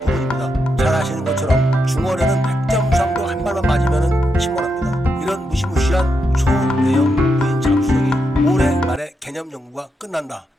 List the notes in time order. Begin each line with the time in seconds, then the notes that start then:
Already playing: F3 C4 F4 A4
0.07 C3 C5, calabash thump, calabash click
0.19 calabash click
0.30 F4, calabash click
0.55 C3
0.66 calabash click
0.78 G2 C3 G4 C5, calabash thump
1.02 calabash click
1.26 E4 D5
1.38 calabash click
1.49 C3 E5, calabash thump, calabash click
1.73 G4, calabash click
1.85 calabash click
1.97 G2 C4, calabash click
2.09 calabash click
2.21 C3 G3 E5, calabash thump
2.44 E4, calabash click
2.68 C2 E5
2.80 calabash click
2.92 F2 F3 C5 F5, calabash thump
3.16 B4, calabash click
3.40 F2
3.51 calabash click
3.63 C2 F3 C5, calabash thump
3.75 calabash click
3.87 calabash click
4.11 A4, calabash click
4.23 calabash click
4.34 F3, calabash thump
4.58 C5, calabash click
4.70 calabash click
4.82 C2 F4
4.93 calabash click
5.05 F3 C4, calabash thump, calabash click
5.17 calabash click
5.28 calabash click
5.53 G2
5.64 calabash click
5.76 C2 C3 G4, calabash thump, calabash click
5.87 calabash click
5.99 F4, calabash click
6.23 C2
6.35 calabash click
6.46 G2 C3 C4 G4, calabash thump
6.62 C4
6.70 calabash click
6.78 C4
6.94 D4 E4
7.06 calabash click
7.17 C3 E4, calabash thump, calabash click
7.41 G4, calabash click
7.53 calabash click
7.65 G2 C4 D4, calabash click
7.77 calabash click
7.88 C3 G3 C4, calabash thump
8.12 E4, calabash click
8.35 C3 D4
8.47 calabash click
8.59 F2 F3 C4 C5, calabash thump, calabash click
8.71 calabash click
8.83 B4, calabash click